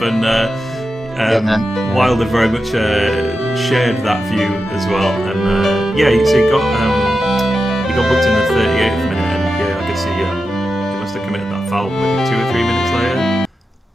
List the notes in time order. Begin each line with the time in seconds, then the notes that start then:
0.05 C3 E4 C5 E5
0.75 A4
1.09 E4
1.26 C4
1.42 G2 D4 D5
1.75 B4
2.09 D2 E4 B4
2.42 B4
2.58 F#4
2.73 E2 G4 E5
3.07 B4
3.39 B2 G4
3.71 E4 B4
3.88 C4
4.04 F#2 D4 D5
4.37 A4 D5
4.68 F#2 E4
5.01 D5
5.17 F#4
5.31 G2 G4 B4
5.64 D5
5.94 D2 A4 C5
6.26 D5
6.57 D2 B4 G5
6.73 F5
6.89 G5
7.06 F5
7.21 C2 E5 G5
7.38 E5
7.53 D5 G5
7.70 E5
7.85 E2 C5 G5
8.02 E5
8.18 G5
8.33 E5
8.49 E2 G4 B4 G5
8.66 E5
8.81 E4 G5
8.97 C4 E5
9.13 F2 D4 A4 F5
9.31 D5
9.46 D5 F5
9.62 D5
9.79 F2 E4 C5 F5
9.95 D5
10.12 F5
10.29 F4 D5
10.47 G2 D4 B4 D5
10.65 B4
10.82 D5
10.99 B4
11.17 G2 D5
11.34 B4
11.51 D5
11.67 B4
11.85 C3 C4 A4 E5
12.18 G4
12.49 F2 D4 F4 D5
12.83 C4
13.16 G2 B3 E4 G5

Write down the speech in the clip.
And uh, um, Yeah, yeah. Wilder very much uh, shared that view as well. And uh, yeah, so he got um, he got booked in the 38th minute, and yeah, I guess he um, he must have committed that foul maybe two or three minutes later.